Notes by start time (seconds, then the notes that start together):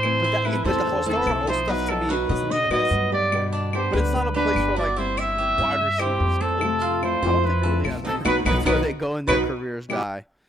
Already playing: A2 E4 A4 C5
0.03 E3 A3 C4 E4, claves
0.24 E4
0.45 E3 A3 C4 E4 B4, claves
0.64 E2 A3 C4 E4 A4 C5
0.87 muted nylon-string guitar stroke
1.06 A3 C4 E4 A4
1.26 B1 E3 A3 C4 E4, claves
1.47 D#4 E4 C5
1.68 B2 F#3 B3 D#4 F#4 B4
1.89 C4 A4, claves
2.09 F#3 B3 D#4 F#4 B4
2.29 B2 F#3 B3 D#4 F#4 D#5
2.50 F#4 D#5, muted nylon-string guitar stroke
2.70 A2 F#3 B3 D#4 F#4 B4 D#5, claves
2.91 G2 F#3 B3 D#4 F#4
3.12 G4 D5
3.32 B2 D3 G3 B3 G4, claves
3.53 D4
3.73 D3 G3 B3 G4 C5, claves
3.93 D2 D3 G3 B3 D4 G4 B4
4.15 muted nylon-string guitar stroke
4.34 D3 G3 B3 D4 G4 B4
4.55 G1 D3 G3 B3, claves
4.60 G4
4.76 E4 F#4 D5
4.96 G3 C4 E4 C5
5.17 G4 E5, claves
5.38 G3 C4 E4 G4
5.58 G2 C4 E4 E5
5.80 muted nylon-string guitar stroke
5.99 C4 E4 G4 C5, claves
6.20 F2 G3 C4 E4
6.41 C4 A4
6.61 C3 A3 C4 F4, claves
6.82 F4
7.02 E3 A3 C4 E4 F4 C5, claves
7.23 F2 E3 A3 C4 F4 C5
7.43 E4 B4, muted nylon-string guitar stroke
7.63 E3 A3 C4 F4 A4
7.84 B1 A3 C4 F4, claves
8.05 C4 D#4 A4
8.25 B1 F#3 B3 D#4 F#4 B4, claves
8.45 B1 F#3 B3 D#4 F#4 B4, claves
8.65 B1 F#3 B3 D#4 F#4 B4, claves
9.27 B1 F#3 B3 D#4 F#4 B4, claves
9.89 B2 E3 G3 B3 E4 G4, claves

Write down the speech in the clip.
But that, eh, but the Jacoby historical Jones? stuff to me isn't even as. but it's not a place where like wide receivers go to though. I don't think it really has anything to do. It's with where they go and their careers die.